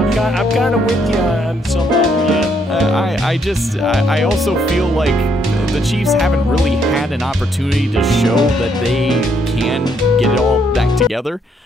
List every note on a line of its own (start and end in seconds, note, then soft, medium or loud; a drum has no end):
0.00 0.12 F#1 medium
0.00 0.12 G#3 medium
0.00 0.16 G#3 medium
0.00 0.12 C#4 medium
0.00 0.12 F#4 medium
0.00 0.12 C#5 medium
0.12 0.50 A#1 medium
0.12 0.37 C4 loud
0.12 hi-hat pedal medium
0.12 ride medium
0.36 0.94 A#3 loud
0.36 ride soft
0.50 0.88 G#1 medium
0.50 ride medium
0.76 1.11 G#3 medium
0.76 1.11 C#4 medium
0.76 1.11 F#4 medium
0.76 1.11 A#4 medium
0.88 1.26 F#1 medium
0.88 1.53 G#3 medium
0.88 hi-hat pedal medium
0.88 ride medium
1.13 1.26 F#3 medium
1.13 1.26 C4 medium
1.13 1.26 F4 medium
1.13 1.26 G#4 medium
1.13 ride medium
1.28 1.64 A#1 medium
1.65 1.87 C#2 medium
1.65 1.92 C#4 loud
1.65 ride medium
1.78 snare soft
1.90 2.25 A#3 medium
1.90 2.25 D#4 medium
1.90 2.09 F4 loud
1.90 2.25 G#4 medium
1.90 2.26 C5 medium
1.90 muted upright bass stroke soft
1.90 snare medium
2.04 2.40 F2 medium
2.04 2.66 D#4 loud
2.04 hi-hat pedal medium
2.04 ride medium
2.17 snare soft
2.28 2.40 G#3 medium
2.28 2.40 C#4 medium
2.28 2.41 F#4 medium
2.28 2.41 A#4 medium
2.28 snare soft
2.28 ride soft
2.41 2.78 F#2 medium
2.41 hi-hat pedal medium
2.41 ride medium
2.67 3.14 C#4 medium
2.79 3.16 G#2 medium
2.79 3.01 G#3 medium
2.79 3.01 C#4 soft
2.79 3.01 F#4 soft
2.79 3.02 A#4 medium
2.79 ride medium
3.17 3.39 C3 medium
3.17 snare soft
3.17 hi-hat pedal medium
3.17 ride medium
3.42 muted upright bass stroke soft
3.42 kick medium
3.42 ride medium
3.55 3.68 A#2 medium
3.55 ride medium
3.68 3.80 G#2 medium
3.80 3.92 F#2 medium
3.80 3.96 D4 loud
3.93 4.30 G#2 medium
3.93 4.17 C#4 medium
3.93 ride medium
4.17 4.34 B3 loud
4.17 ride medium
4.31 4.68 D#2 medium
4.31 4.70 C#4 medium
4.31 hi-hat pedal medium
4.31 ride medium
4.55 5.04 A#3 medium
4.55 5.04 D#4 medium
4.55 5.04 G#4 medium
4.55 5.04 C5 medium
4.68 5.05 C#2 medium
4.68 hi-hat pedal medium
4.68 ride medium
5.06 5.43 F#1 medium
5.06 6.12 F#3 medium
5.06 6.12 C4 medium
5.06 6.12 F4 medium
5.06 6.12 G#4 medium
5.06 ride medium
5.44 5.81 G#1 medium
5.44 hi-hat pedal medium
5.44 ride medium
5.68 ride medium
5.82 6.19 A#1 medium
6.06 6.23 D4 loud
6.19 6.57 C#2 medium
6.19 6.45 C#4 loud
6.19 ride medium
6.46 6.62 B3 loud
6.58 6.95 D#2 medium
6.58 6.97 C#4 medium
6.58 hi-hat pedal medium
6.58 ride medium
6.82 6.95 A#3 medium
6.82 6.95 D#4 medium
6.82 6.95 G#4 medium
6.82 6.95 C5 medium
6.82 ride medium
6.95 7.33 F2 medium
6.95 hi-hat pedal medium
7.20 ride medium
7.33 7.71 F#2 medium
7.33 ride medium
7.72 8.09 G#2 loud
7.72 hi-hat pedal medium
7.72 ride medium
7.95 8.45 F#3 medium
7.95 8.45 C4 medium
7.95 8.45 F4 medium
7.95 8.45 G#4 medium
7.95 kick medium
8.09 8.46 A#2 medium
8.09 snare medium
8.09 hi-hat pedal medium
8.24 snare medium
8.33 8.50 D4 loud
8.33 snare loud
8.48 8.84 F#2 medium
8.48 8.74 C#4 medium
8.48 kick medium
8.48 crash medium
8.61 snare soft
8.72 8.87 B3 medium
8.72 snare soft
8.85 9.22 B1 medium
8.85 9.24 C#4 medium
8.85 hi-hat pedal medium
8.85 ride medium
9.09 9.58 E3 medium
9.09 9.58 A3 medium
9.09 9.59 D#4 medium
9.09 9.59 G#4 medium
9.09 snare medium
9.23 9.60 A1 medium
9.23 hi-hat pedal medium
9.23 ride medium
9.47 ride medium
9.61 9.99 F#1 medium
9.61 9.83 F#3 medium
9.61 9.83 B3 medium
9.61 9.84 E4 medium
9.61 9.84 A4 medium
9.61 ride medium
9.85 snare medium
9.99 10.36 A1 medium
9.99 10.22 B4 medium
9.99 hi-hat pedal medium
9.99 ride medium
10.23 10.36 G#3 medium
10.23 10.36 C#4 medium
10.23 10.36 F#4 medium
10.23 10.40 G#4 loud
10.23 10.37 B4 medium
10.23 ride soft
10.37 10.74 C#2 medium
10.37 10.64 A4 loud
10.37 ride medium
10.62 10.79 G#4 loud
10.74 11.07 B1 medium
10.74 11.00 F#4 medium
10.74 ride medium
10.88 snare soft
11.00 11.07 B4 loud
11.00 snare soft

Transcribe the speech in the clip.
I'm kind, I'm kind of with you on some level. Yeah. I, I just I, I also feel like the Chiefs haven't really had an opportunity to show that they can get it all back together.